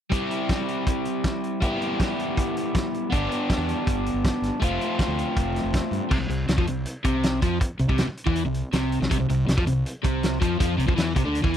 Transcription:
0.10 G3 C4 E4 G4, kick, closed hi-hat
0.31 closed hi-hat
0.49 kick, snare, closed hi-hat
0.68 closed hi-hat
0.87 kick, closed hi-hat
1.05 closed hi-hat
1.24 kick, snare, closed hi-hat
1.44 closed hi-hat
1.61 G3 B3 E4 G4, kick, closed hi-hat
1.82 closed hi-hat
2.00 kick, snare, closed hi-hat
2.19 closed hi-hat
2.37 kick, closed hi-hat
2.57 closed hi-hat
2.75 kick, snare, closed hi-hat
2.94 closed hi-hat
3.11 G1 B3 D4 G4, kick, closed hi-hat
3.31 closed hi-hat
3.50 kick, snare, closed hi-hat
3.58 E2
3.69 closed hi-hat
3.87 G1, kick, closed hi-hat
4.06 closed hi-hat
4.14 G1
4.24 kick, snare, closed hi-hat
4.42 G1, snare, closed hi-hat
4.60 F1 A3 C4 F4, kick, closed hi-hat
4.81 closed hi-hat
4.99 kick, snare, closed hi-hat
5.08 D2
5.18 closed hi-hat
5.37 F1, kick, closed hi-hat
5.56 snare, closed hi-hat
5.64 F1
5.74 kick, snare, closed hi-hat
5.91 G2, closed hi-hat
6.11 C2 C3, kick, crash
6.20 C2 C3
6.29 C2 C3, closed hi-hat
6.48 C2 C3, snare, closed hi-hat
6.58 F2 F3, kick
6.67 C2 C3, closed hi-hat
6.85 closed hi-hat
7.04 C2 C3, kick, closed hi-hat
7.23 snare, closed hi-hat
7.42 F2 F3, kick, closed hi-hat
7.61 muted fingered electric bass stroke, muted overdriven electric guitar stroke, kick, closed hi-hat
7.79 C2 C3, closed hi-hat
7.89 C2 C3, kick
7.98 snare, closed hi-hat
8.07 muted fingered electric bass stroke, muted overdriven electric guitar stroke
8.17 closed hi-hat
8.26 E2 E3, kick
8.35 closed hi-hat
8.45 C2 C3
8.54 closed hi-hat
8.73 C2 C3, snare, closed hi-hat
8.92 closed hi-hat
9.01 C2 C3, snare
9.11 C2 C3, kick, closed hi-hat
9.20 C2 C3
9.29 C2 C3, closed hi-hat
9.47 C2 C3, snare, closed hi-hat
9.57 F2 F3, kick
9.67 C2 C3, closed hi-hat
9.86 closed hi-hat
10.03 C2 C3, kick, closed hi-hat
10.23 snare, closed hi-hat
10.40 F2 F3, kick, closed hi-hat
10.60 F2 F3, kick, closed hi-hat
10.78 C2 C3, closed hi-hat
10.87 F2 F3, kick
10.96 E2 E3, snare, closed hi-hat
11.15 C2 C3, kick, closed hi-hat
11.24 D2 D3
11.35 closed hi-hat
11.43 E2 E3, kick

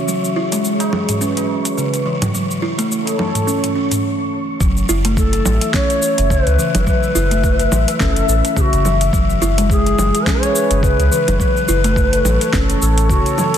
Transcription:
Already playing: F#3 C#4 F#4 C#5 E5
0.08 F#3, cabasa
0.24 G#4, cabasa
0.36 E4
0.52 G#3, closed hi-hat, tabla tin, cabasa
0.65 cabasa
0.80 closed hi-hat, tabla na, cabasa
0.93 E3, low conga
1.04 B4
1.09 closed hi-hat, tabla ge, cabasa
1.21 C#4, cabasa
1.37 closed hi-hat, tabla na, cabasa
1.65 closed hi-hat, cabasa
1.77 C#3, cabasa
1.94 closed hi-hat, cabasa
2.05 E3, tabla tin
2.21 closed hi-hat, tabla ge, low conga, cabasa
2.34 F#3, cabasa
2.51 cabasa
2.62 E4, tabla na
2.78 A3, closed hi-hat, tabla tin, cabasa
2.88 A4 C#5, cabasa
3.06 closed hi-hat, tabla na, cabasa
3.19 E3, low conga
3.34 closed hi-hat, tabla ge, cabasa
3.47 C#4, cabasa
3.63 closed hi-hat, tabla ge, cabasa
3.75 C#4
3.91 closed hi-hat, tabla tin, tabla ge, cabasa
4.60 F#1 F#3, kick, cabasa
4.77 cabasa
4.89 F#1 E4, cabasa
5.05 A3, closed hi-hat, cabasa
5.17 A4, kick, cabasa
5.33 closed hi-hat, cabasa
5.41 E5
5.46 A1 E3, low conga, cabasa
5.61 closed hi-hat, cabasa
5.74 C#4 C#5, kick, snare, cabasa
5.90 closed hi-hat, cabasa
6.02 cabasa
6.18 F#1, closed hi-hat, cabasa
6.30 C#3 B4, kick, cabasa
6.47 C#2, closed hi-hat, cabasa
6.59 E3, cabasa
6.75 F#1, closed hi-hat, low conga, cabasa
6.87 F#3 B4, kick, cabasa
7.03 cabasa
7.15 F#1 E4, cabasa
7.31 A3, closed hi-hat, cabasa
7.44 kick, cabasa
7.60 closed hi-hat, cabasa
7.72 A1 E3, low conga, cabasa
7.88 closed hi-hat, cabasa
8.00 F#1 C#4 A4, kick, snare, cabasa
8.16 closed hi-hat, cabasa
8.28 A1 A4, cabasa
8.45 closed hi-hat, cabasa
8.56 C#3 G#4, kick, cabasa
8.61 F#4
8.73 F#1, closed hi-hat, cabasa
8.85 E3, low conga, cabasa
9.01 closed hi-hat, cabasa
9.13 F#1 F#3, kick, cabasa
9.30 cabasa
9.41 F#1 E4, cabasa
9.58 G#3, closed hi-hat, cabasa
9.70 G#4, kick, cabasa
9.86 closed hi-hat, cabasa
9.93 G#4
9.98 F#1 E3, low conga, cabasa
10.09 B4
10.15 closed hi-hat, cabasa
10.26 C#4 C#5, kick, snare, cabasa
10.43 closed hi-hat, cabasa
10.56 cabasa
10.71 F#1, closed hi-hat, cabasa
10.83 C#3 B4, kick, cabasa
10.99 C#2, closed hi-hat, cabasa
11.12 E3, cabasa
11.28 F#1, closed hi-hat, low conga, cabasa
11.40 F#3 B4, kick, cabasa
11.57 cabasa
11.67 F#1 E4 A4, cabasa
11.84 A3, closed hi-hat, cabasa
11.96 C#5, kick, cabasa
12.13 closed hi-hat, cabasa
12.25 A1 E3, low conga, cabasa
12.41 closed hi-hat, cabasa
12.53 F#1 C#4 A4, kick, snare, cabasa
12.70 closed hi-hat, cabasa
12.81 A1 A4, cabasa
12.98 closed hi-hat, cabasa
13.09 E1 C#3 F#4, kick, cabasa
13.26 closed hi-hat, cabasa
13.38 E3, low conga, cabasa

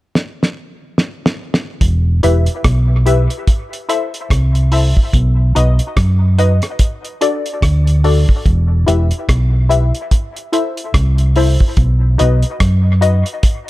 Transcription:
0.15 snare
0.43 snare
0.98 snare
1.26 snare
1.54 snare
1.81 E1, kick, closed hi-hat
2.23 E1 E4 G4 B4 E5, closed hi-hat
2.46 closed hi-hat
2.64 B1, kick, cross-stick, closed hi-hat
3.06 E4 G4 B4 E5, closed hi-hat
3.30 closed hi-hat
3.47 kick, closed hi-hat
3.73 closed hi-hat
3.89 E4 A4 C5 E5, closed hi-hat
4.14 closed hi-hat
4.30 C2, kick, cross-stick, closed hi-hat
4.55 closed hi-hat
4.72 E4 A4 C5 E5, open hi-hat
4.97 kick
5.13 B1, kick, closed hi-hat
5.55 B1 D#4 F#4 B4 D#5, closed hi-hat
5.79 closed hi-hat
5.97 F#2, kick, cross-stick, closed hi-hat
6.38 D#4 F#4 B4 D#5, closed hi-hat
6.62 cross-stick, closed hi-hat
6.79 kick, closed hi-hat
7.05 closed hi-hat
7.21 D4 F#4 A4 D5, closed hi-hat
7.46 closed hi-hat
7.62 D2, kick, cross-stick, closed hi-hat
7.87 closed hi-hat
8.04 D4 F#4 A4 D5, open hi-hat
8.29 kick
8.46 E1, kick, closed hi-hat
8.86 E1 E4 G4 B4 E5, closed hi-hat
9.11 closed hi-hat
9.29 B1, kick, cross-stick, closed hi-hat
9.69 E4 G4 B4 E5, closed hi-hat
9.95 closed hi-hat
10.11 kick, closed hi-hat
10.36 closed hi-hat
10.53 E4 A4 C5 E5, closed hi-hat
10.77 closed hi-hat
10.94 C2, kick, cross-stick, closed hi-hat
11.18 closed hi-hat
11.36 E4 A4 C5 E5, open hi-hat
11.60 kick
11.77 B1, kick, closed hi-hat
12.18 B1 D#4 F#4 B4 D#5, closed hi-hat
12.43 closed hi-hat
12.60 F#2, kick, cross-stick, closed hi-hat
13.01 D#4 F#4 B4 D#5, closed hi-hat
13.26 closed hi-hat
13.43 kick, closed hi-hat

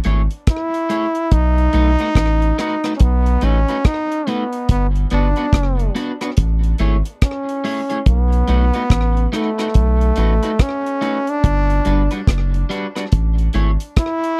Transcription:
0.04 G#1 A3 E4 G#4 C#5, closed hi-hat
0.31 closed hi-hat
0.47 E4, kick, cross-stick, closed hi-hat
0.74 closed hi-hat
0.89 A3 E4 G#4 C#5, closed hi-hat
1.15 closed hi-hat
1.31 B1 D#4, kick, closed hi-hat
1.58 closed hi-hat
1.73 B1 A3 D#4 F#4 B4, closed hi-hat
1.99 A3 D#4 F#4 B4, closed hi-hat
2.15 A1, kick, cross-stick, closed hi-hat
2.42 closed hi-hat
2.58 A3 D#4 F#4 B4, cross-stick, closed hi-hat
2.84 A3 D#4 F#4 B4, cross-stick, closed hi-hat
2.97 B1 C#4, kick, closed hi-hat
3.02 B3
3.26 closed hi-hat
3.41 A1 A3 C#4 D#4 F#4 B4, closed hi-hat
3.68 A3 D#4 F#4 B4, closed hi-hat
3.85 D#4, kick, cross-stick, closed hi-hat
4.12 closed hi-hat
4.27 A3 B3 D#4 F#4 B4, closed hi-hat
4.53 closed hi-hat
4.69 G1 B3, kick, closed hi-hat
4.95 closed hi-hat
5.10 G1 B3 D4 F#4 B4, closed hi-hat
5.36 B3 D4 F#4 B4, closed hi-hat
5.53 F#1, kick, cross-stick, closed hi-hat
5.79 closed hi-hat
5.95 B3 D4 F#4 B4, closed hi-hat
6.21 B3 D4 F#4 B4, cross-stick, closed hi-hat
6.37 A1, kick, closed hi-hat
6.63 closed hi-hat
6.78 G#1 A3 E4 G#4 C#5, closed hi-hat
7.05 closed hi-hat
7.22 C#4, kick, cross-stick, closed hi-hat
7.49 closed hi-hat
7.64 A3 E4 G#4 C#5, open hi-hat
7.89 A3 E4 G#4 C#5, closed hi-hat
8.06 B1 B3, kick, closed hi-hat
8.32 closed hi-hat
8.48 B1 A3 D#4 F#4 B4, closed hi-hat
8.73 A3 D#4 F#4 B4, closed hi-hat
8.90 A1, kick, cross-stick, closed hi-hat
9.17 closed hi-hat
9.32 A3 D#4 F#4 B4, cross-stick, closed hi-hat
9.58 A3 D#4 F#4 B4, cross-stick, closed hi-hat
9.74 B1, kick, closed hi-hat
10.01 closed hi-hat
10.16 A1 A3 D#4 F#4 B4, closed hi-hat
10.43 A3 D#4 F#4 B4, closed hi-hat
10.59 C#4, kick, cross-stick, closed hi-hat
10.86 closed hi-hat
11.01 A3 D#4 F#4 B4, closed hi-hat
11.27 D4, closed hi-hat
11.44 G1, kick, closed hi-hat
11.70 closed hi-hat
11.85 G1 G3 D4 F#4 B4, closed hi-hat
12.11 G3 D4 F#4 B4, closed hi-hat
12.27 F#1, kick, cross-stick, closed hi-hat
12.54 closed hi-hat
12.70 G3 D4 F#4 B4, closed hi-hat
12.96 G3 D4 F#4 B4, cross-stick, closed hi-hat
13.12 A1, kick, closed hi-hat
13.38 closed hi-hat
13.53 G#1 A3 E4 G#4 C#5, closed hi-hat
13.80 closed hi-hat
13.96 E4, kick, cross-stick, closed hi-hat
14.24 closed hi-hat

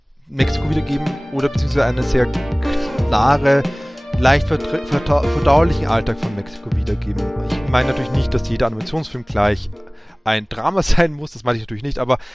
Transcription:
0.40 G1 A#3 D4 G4 A4 F5, kick, closed hi-hat
0.57 closed hi-hat
0.72 G5, closed hi-hat
0.93 closed hi-hat
1.06 snare, closed hi-hat
1.38 D5, closed hi-hat
1.55 A#1, kick
1.71 C5, closed hi-hat
2.00 A#3 D4 G4 A4, closed hi-hat
2.19 A1 A#4
2.34 A#2 A3 D4, snare, closed hi-hat
2.52 kick
2.63 A#2 F3 A#3 D4 G4 C5, open hi-hat
2.96 G1 A#3 D#4 F4 A#4, kick, closed hi-hat
3.15 closed hi-hat
3.31 closed hi-hat
3.50 C5, closed hi-hat
3.65 snare, closed hi-hat
3.95 D5, closed hi-hat
4.13 F1, kick
4.27 G1, kick, closed hi-hat
4.57 A#3 D#4 F4 A4 D#5, closed hi-hat
4.91 A#2 F3 D#4, snare, closed hi-hat
5.10 kick
5.23 A#3 D#4 F4 A#4, kick, open hi-hat
5.42 F#1, kick
5.56 G1 A#3 D4 G4 A4, kick, closed hi-hat
5.73 closed hi-hat
5.89 closed hi-hat
6.09 closed hi-hat
6.23 snare, closed hi-hat
6.56 closed hi-hat
6.72 A#1, kick
6.87 closed hi-hat
7.16 A#3 D4 G4 A4, closed hi-hat
7.36 A1
7.50 A#2 A3 D4, snare, closed hi-hat
7.68 kick
7.80 A#2 A3 A#3 D4 G4 C5, open hi-hat
8.12 G1 A#3 D#4 F4 A#4, kick, closed hi-hat
8.31 closed hi-hat
8.47 closed hi-hat
8.67 closed hi-hat
8.81 snare, closed hi-hat
8.97 closed hi-hat
9.14 closed hi-hat
9.30 F1, kick
9.43 G1, kick, closed hi-hat
9.73 A#3 D#4 F4 A4, closed hi-hat
10.08 A#2 F3 D#4, snare, closed hi-hat
10.26 kick
10.39 A#3 D#4 F4 A#4, kick, closed hi-hat
10.58 F#1, kick

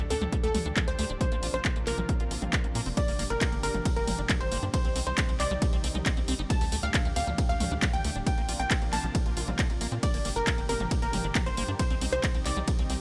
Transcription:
Already playing: A2 D3 G3 D4 G4
0.10 D2 C4 A4, open hi-hat
0.21 D2 G3, closed hi-hat, mid tom
0.32 G3, kick, closed hi-hat
0.43 D2 A3 A4, closed hi-hat
0.55 D2 A3, open hi-hat, mid tom
0.66 D2 D4, closed hi-hat
0.77 A3, kick, clap, closed hi-hat, mid tom
0.88 D2 A3 C5, closed hi-hat
0.99 D2 A3, open hi-hat
1.10 D1 D4, closed hi-hat
1.21 C3 F3 A#3 F4 C5, kick, closed hi-hat
1.32 A#1 A#3, closed hi-hat
1.43 A#1 F4, open hi-hat
1.54 A#1 C4 C5, closed hi-hat
1.65 F4, kick, clap, closed hi-hat
1.76 A#1 A#3, closed hi-hat
1.87 A#1 A#3 A#4, clap, open hi-hat
1.98 A#1 F3, closed hi-hat, mid tom
2.09 F3, kick, closed hi-hat
2.20 A#1 F4, closed hi-hat
2.31 A#1 F4, open hi-hat
2.42 A#1 C4, closed hi-hat, mid tom
2.53 F4, kick, clap, closed hi-hat
2.64 A#1 A#3, closed hi-hat
2.75 A#2 A#3, open hi-hat
2.86 F1 C4, open hi-hat
2.97 A#2 D3 G3 D4 G4 D5, kick, closed hi-hat, ride
3.08 G1 A#3, open hi-hat
3.19 G1 A#3, open hi-hat
3.30 G1 D4 A#4, closed hi-hat
3.41 A#3, kick, clap, closed hi-hat, ride
3.52 G1 A#3, closed hi-hat
3.63 G1 C4 A#4, open hi-hat
3.74 G1 G3, closed hi-hat, mid tom
3.85 G3, kick, closed hi-hat, ride
3.96 G1 A#3 A#4, closed hi-hat
4.07 G1 A#3, open hi-hat, mid tom
4.18 G1 D4, closed hi-hat
4.30 A#3, kick, clap, closed hi-hat, mid tom, ride
4.40 G1 A#3 C5, closed hi-hat
4.52 G1 A#3, open hi-hat
4.63 G2 D4, closed hi-hat
4.74 C3 D#3 G3 D#4 C5, kick, closed hi-hat, ride
4.85 C2 C4, closed hi-hat
4.96 C2 C4, open hi-hat
5.07 C2 D#4 C5, closed hi-hat
5.18 C4, kick, clap, closed hi-hat, ride
5.29 C2 C4, closed hi-hat
5.40 C2 C4 D5, clap, open hi-hat
5.51 C2 G3, closed hi-hat
5.62 G3, kick, closed hi-hat, ride
5.73 C2 C4, closed hi-hat
5.84 C2 C4, open hi-hat
5.95 C2 D#4, closed hi-hat, mid tom
6.06 C4, kick, clap, closed hi-hat, ride
6.17 C2 C4, closed hi-hat
6.28 C2 C4, open hi-hat
6.39 G1 D#4, closed hi-hat
6.50 A2 D3 G3 D4 G4 A5, kick, closed hi-hat, ride
6.61 D2 A3, open hi-hat
6.72 D2 A3, open hi-hat
6.83 D2 D4 F5, closed hi-hat
6.94 A3, kick, clap, closed hi-hat, ride
7.05 D2 A3, closed hi-hat
7.16 D2 C4 F5, open hi-hat
7.27 D2 G3, closed hi-hat, mid tom
7.38 G3, kick, closed hi-hat, ride
7.49 D2 A3 F5, closed hi-hat
7.60 D2 A3, open hi-hat, mid tom
7.71 D2 D4, closed hi-hat
7.82 A3, kick, clap, closed hi-hat, mid tom, ride
7.93 D2 A3 G5, closed hi-hat
8.04 D2 A3, open hi-hat
8.15 D1 D4, closed hi-hat
8.26 C3 F3 A#3 F4 G5, kick, closed hi-hat, ride
8.37 A#1 A#3, closed hi-hat
8.48 A#1 F4, open hi-hat
8.59 A#1 C4 G5, closed hi-hat
8.71 F4, kick, clap, closed hi-hat, ride
8.82 A#1 A#3, closed hi-hat
8.93 A#1 A#3 A5, clap, open hi-hat
9.04 A#1 F3, closed hi-hat
9.15 F3, kick, closed hi-hat, ride
9.26 A#1 F4, closed hi-hat
9.37 A#1 F4, open hi-hat
9.48 A#1 C4, closed hi-hat, mid tom
9.59 F4, kick, clap, closed hi-hat, ride
9.70 A#1 A#3, closed hi-hat
9.81 A#1 A#3, open hi-hat
9.92 A#2 C4, closed hi-hat
10.03 A#2 D3 G3 G4 D5, kick, closed hi-hat, ride
10.14 G1 A#3, open hi-hat
10.25 G1 A#3, open hi-hat
10.36 G1 D4 A#4, closed hi-hat
10.47 A#3, kick, clap, closed hi-hat, ride
10.58 G1 A#3, closed hi-hat
10.69 G1 C4 A#4, open hi-hat
10.80 G1 G3, closed hi-hat, mid tom
10.91 G3, kick, closed hi-hat, ride
11.02 G1 A#3 A#4, closed hi-hat
11.13 G1 A#3, open hi-hat, mid tom
11.24 G1 D4, closed hi-hat
11.35 A#3, kick, clap, closed hi-hat, mid tom, ride
11.46 G1 A#3 C5, closed hi-hat
11.57 G1 A#3, open hi-hat
11.68 G2 D4, closed hi-hat
11.79 C3 D#3 G3 D#4 G4 C5, kick, closed hi-hat, ride
11.90 C2 C4, closed hi-hat
12.01 C2 C4, open hi-hat
12.12 C2 D#4 C5, closed hi-hat
12.24 C4, kick, clap, closed hi-hat, ride
12.35 C2 C4, closed hi-hat
12.46 C2 C4 D5, clap, open hi-hat
12.57 C2 G3, closed hi-hat
12.68 G3, kick, closed hi-hat, ride
12.79 C2 C4, closed hi-hat
12.90 C2 C4, open hi-hat

